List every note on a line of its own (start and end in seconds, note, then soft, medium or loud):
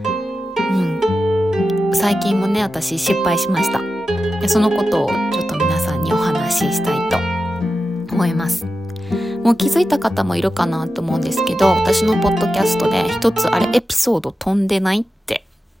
0.05 0.48 A#3 soft
0.05 0.48 C4 soft
0.05 0.48 G#4 soft
0.05 0.56 C5 medium
0.56 0.99 A#3 soft
0.56 0.99 C4 soft
0.56 0.99 G#4 soft
0.56 1.04 A#4 medium
1.02 1.52 A4 medium
1.07 1.57 G2 medium
1.53 2.02 G4 medium
1.58 1.98 F3 soft
1.58 1.98 G3 soft
1.58 1.99 B3 soft
2.03 2.29 F4 medium
2.09 2.49 F3 soft
2.09 2.49 G3 soft
2.09 2.49 B3 medium
2.31 2.55 A4 medium
2.57 3.06 C3 medium
3.06 3.48 G3 soft
3.06 3.48 C4 soft
3.06 3.48 E4 medium
3.06 3.53 C5 loud
3.56 3.98 G3 soft
3.56 3.98 C4 soft
3.56 3.99 E4 soft
3.56 4.04 A#4 medium
4.08 4.57 F2 medium
4.08 4.15 G#4 medium
4.17 4.22 G#4 soft
4.23 4.30 G#4 medium
4.32 4.38 G#4 soft
4.41 4.47 G#4 soft
4.50 4.54 G#4 soft
4.55 4.99 G#3 soft
4.55 4.99 C4 soft
4.55 4.99 F4 soft
4.55 4.62 G#4 soft
4.64 4.70 G#4 soft
4.71 4.77 G#4 medium
4.79 4.85 G#4 soft
4.86 4.92 G#4 soft
4.95 5.00 G#4 soft
5.08 5.51 G#3 soft
5.08 5.51 C4 soft
5.08 5.51 F4 soft
5.08 5.31 A#4 medium
5.32 5.50 C5 medium
5.54 5.60 D5 medium
5.60 6.09 F2 medium
5.60 6.07 C5 medium
6.10 6.50 F3 soft
6.10 6.50 A3 soft
6.10 6.51 E4 medium
6.10 6.34 A4 medium
6.35 6.59 F4 medium
6.60 7.01 F3 soft
6.60 7.00 A3 soft
6.60 7.01 E4 medium
6.60 6.84 G4 medium
6.86 7.11 A4 medium
7.09 7.59 F2 medium
7.09 7.58 A#4 medium
7.60 8.01 F3 soft
7.60 8.01 A#3 soft
7.60 8.01 D4 medium
8.11 8.51 F3 medium
8.11 8.51 A#3 medium
8.11 8.51 D4 medium
8.61 9.09 G2 medium
9.10 9.50 G3 soft
9.10 9.50 A#3 soft
9.10 9.51 F4 medium
9.60 10.00 G3 medium
9.60 10.00 A#3 soft
9.60 10.00 F4 soft
10.09 10.58 G2 medium
10.59 10.99 A#3 soft
10.59 11.00 C4 soft
10.59 11.00 E4 soft
11.10 11.50 A#3 soft
11.10 11.50 C4 soft
11.10 11.51 E4 soft
11.37 11.61 C5 medium
11.61 12.09 F2 medium
11.61 11.85 A4 loud
11.88 12.10 A4 loud
12.12 12.52 F3 soft
12.12 12.52 A3 soft
12.12 12.52 D#4 soft
12.12 12.36 G4 medium
12.37 12.59 F4 medium
12.59 13.00 F3 medium
12.59 13.00 A3 soft
12.59 13.00 D#4 medium
12.59 12.83 A4 medium
12.84 13.08 A4 medium
13.09 13.58 A#2 medium
13.09 13.16 A#4 loud
13.36 13.59 A4 medium
13.60 13.79 A3 soft
13.60 13.79 A#3 soft
13.60 13.79 D4 soft
13.60 13.79 F4 medium